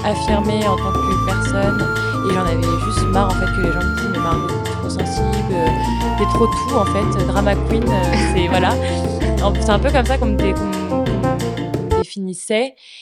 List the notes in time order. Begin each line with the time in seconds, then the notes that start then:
Already playing: E2
0.11 C#3 C#4 E4 A5, high conga, maracas
0.28 D2, high bongo, low bongo, high conga, high timbale, low timbale, maracas
0.44 A2 A3 A4, high bongo, high conga, maracas
0.61 A2 A3 A4 C6, high bongo, high conga, high timbale, maracas
0.78 D6, high conga, high timbale, maracas
0.95 C3 C4 D4, high bongo, high conga, low timbale, maracas
1.11 A1, high bongo, high conga, high timbale, maracas
1.28 A2 A3 A4 F6, high bongo, high conga, high timbale, maracas
1.45 C3 C4 D4, high bongo, high conga, high timbale, maracas
1.62 A1 F6, high bongo, low bongo, high conga, low timbale, maracas
1.79 A2 A3 A4, high bongo, high conga, high timbale, maracas
1.96 high bongo, high conga, high timbale, maracas
2.13 C3 C4 D#4 D6, high bongo, high conga, maracas
2.29 high bongo, high conga, high timbale, low timbale, maracas
2.45 G#1 C3 C4 C5, high bongo, high conga, maracas
2.63 D6, high bongo, high conga, high timbale, maracas
2.80 D#3 D#4 F#4 D#6, high conga, maracas
2.96 G1, high bongo, low bongo, high conga, high timbale, low timbale, maracas
3.13 A#2 A#3 A#4, high bongo, high conga, maracas
3.30 A#2 A#3 A#4 F6, high bongo, high conga, high timbale, maracas
3.47 high conga, high timbale, maracas
3.63 D3 D4 F4 F6, high bongo, high conga, low timbale, maracas
3.81 D2, high bongo, high conga, high timbale, maracas
3.97 A#2 A#3 A#4, high bongo, high conga, high timbale, maracas
4.14 D3 D4 F4 D6, high bongo, high conga, high timbale, maracas
4.31 F2, high bongo, low bongo, high conga, low timbale, maracas
4.49 A2 A3 A4, high bongo, high conga, high timbale, maracas
4.65 high bongo, high conga, high timbale, maracas
4.83 C3 C4 D#4, high bongo, high conga, maracas
4.99 G5, high bongo, high conga, high timbale, low timbale, maracas
5.16 C2 A2 A3 A4, high bongo, high conga, maracas
5.33 high bongo, high conga, high timbale, maracas
5.50 C3 C4 D#4 A5, high conga, maracas
5.66 A#1, high bongo, low bongo, high conga, high timbale, low timbale, maracas
5.84 A#2 A#3 A#4 A#5, high bongo, maracas
6.01 A#2 A#3 A#4, high bongo, high conga, high timbale, maracas
6.18 C6, high conga, high timbale, maracas
6.34 D3 D4 F4, high bongo, high conga, low timbale, maracas
6.51 F2, high bongo, high conga, high timbale, maracas
6.68 A#2 A#3 A#4 D6, high bongo, high conga, high timbale, maracas
6.85 D3 D4 F4, high bongo, high conga, high timbale, maracas
7.02 C2, high bongo, low bongo, high conga, low timbale, maracas
7.19 C3 C4 C5, high bongo, high conga, high timbale, maracas
7.36 high bongo, high conga, high timbale, maracas
7.53 E3 E4 G#4, high bongo, high conga, maracas
7.70 high bongo, high conga, high timbale, maracas
7.82 low timbale
7.86 C2 C3 C4 C5 A#5, low bongo, maracas
7.93 low timbale
8.03 G#5, low bongo, high conga, maracas
8.15 low timbale
8.20 E3 E4 G#4, low bongo, high conga, maracas
8.26 low timbale
8.36 F2 A#5, low bongo, high conga, maracas
8.49 low timbale
8.54 C3 C4 C5, low bongo, high conga, maracas
8.60 low timbale
8.70 C3 C4 C5, high bongo, high conga, high timbale, maracas
8.87 F3 E4 F4, high conga, high timbale, maracas
9.04 high bongo, high conga, low timbale, maracas
9.21 C2 E3 A3 E4 F4, high bongo, high conga, high timbale, maracas
9.37 C3 F3 C4 C5, high bongo, high conga, high timbale, maracas
9.54 F3 A3 E4 F4, high bongo, high conga, high timbale, maracas
9.71 C2, high bongo, low bongo, high conga, low timbale, maracas
9.88 D#3 D#4 G4, high bongo, high conga, high timbale, maracas
10.05 high bongo, high conga, high timbale, maracas
10.22 C3 C4 C5, high bongo, high conga, maracas
10.39 D#4, high bongo, high conga, high timbale, low timbale, maracas
10.56 F2 D#3 D#4 F4, high bongo, high conga, maracas
10.73 high bongo, high conga, high timbale, maracas
10.89 C3 C4 C5, high conga, maracas
11.06 A#1 A3, high bongo, low bongo, high conga, high timbale, low timbale, maracas
11.23 D3 C4 D4 F4, high bongo, high conga, maracas
11.40 A#2 A#3 A#4, high bongo, high conga, high timbale, maracas
11.57 D3 D4 F4, high conga, high timbale, maracas
11.74 high bongo, high conga, low timbale, maracas
11.90 F2 D3 D4 F4 A4, high bongo, high conga, high timbale, maracas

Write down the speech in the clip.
affirmée en tant que personne. Et j'en avais juste marre, en fait, que les gens me disent Mais Margot, t'es trop sensible, t'es trop tout, en fait. Drama queen, c'est voilà. C'est un peu comme ça qu'on me, me définissait.